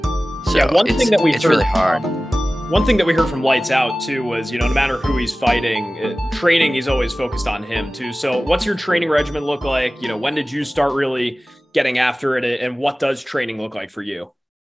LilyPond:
<<
  \new Staff \with { instrumentName = "Synth bell" } { \time 4/4 \key g \minor \tempo 4 = 105 d'''8 r16 c'''16 r8 bes''16 r16 a''16 r8 a''16 r4 | d'''8 r16 c'''16 r8 bes''16 r16 a''16 r8 a''16 r4 | d'''8 r16 c'''16 r8 bes''16 r16 a''16 r8 a''16 r4 | d'''8 r16 c'''16 r8 bes''16 r16 a''16 r8 a''16 r4 |
d'''8 r16 c'''16 r8 bes''16 r16 a''16 r8 a''16 r4 | ees'''8 r16 c'''16 r8 bes''16 r16 a''16 r8 a''16 r4 | }
  \new Staff \with { instrumentName = "Analog synth pad" } { \time 4/4 \key g \minor << { f'1~ | f'1 | g'1~ | g'1 |
f'1 | g'1 | } \\ { <ees a>1~ | <ees a>1 | <bes, a'>1~ | <bes, a'>1 |
<ees a>1~ | <ees a>1 | } >> }
  \new Staff \with { instrumentName = "Synth stab" } { \time 4/4 \key g \minor <f c' ees' a'>8. <f c' ees' a'>8. <f c' ees' a'>8 r8 <f c' ees' a'>16 r8. <f c' ees' a'>16 r16 | <f c' ees' a'>8. <f c' ees' a'>8. <f c' ees' a'>8 r2 | <g bes d' a'>8. <g bes d' a'>8. <g bes d' a'>8 r8 <g bes d' a'>16 r8. <g bes d' a'>16 r16 | <g bes d' a'>8. <g bes d' a'>8. <g bes d' a'>8 r8 <g bes d' a'>16 r8. <g bes d' a'>16 r16 |
<f c' ees' a'>8. <f c' ees' a'>8. <f c' ees' a'>8 r8 <f c' ees' a'>16 r8. <f c' ees' a'>16 r16 | <f c' ees' a'>8. <f c' ees' a'>8. <f c' ees' a'>8 r8 <f c' ees' a'>16 r8. <f c' ees' a'>16 r16 | }
  \new Staff \with { instrumentName = "808-style bass" } { \clef bass \time 4/4 \key g \minor f,,8. a,,8 r16 f,,16 r2 r16 | f,,8. f,,8 r16 f,,16 r2 r16 | g,,8. bes,,8 r16 g,,16 r2 r16 | g,,8. g,,8 r16 g,,16 r2 r16 |
r1 | r1 | }
  \new DrumStaff \with { instrumentName = "Drums" } \drummode { \time 4/4 <hh bd>8. bd16 hh8 <ss sn>8 hh8. bd16 <hh ss sn>4 | <hh bd>8. bd16 hh8 <ss sn>8 r4 r4 | <cymc bd>8. bd16 r8 <ss sn>8 r8. bd16 <ss sn>4 | bd8. bd16 r4 r8 sn16 bd16 <ss sn>4 |
bd8. bd16 r8 <ss sn>8 r8. bd16 <ss sn>4 | r4 r4 r8 sn8 <ss sn>4 | }
>>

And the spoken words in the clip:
So yeah, one thing that we it's heard, really hard. Um, one thing that we heard from Lights Out too was, you know, no matter who he's fighting, uh, training he's always focused on him too. So, what's your training regimen look like? You know, when did you start really getting after it, and what does training look like for you?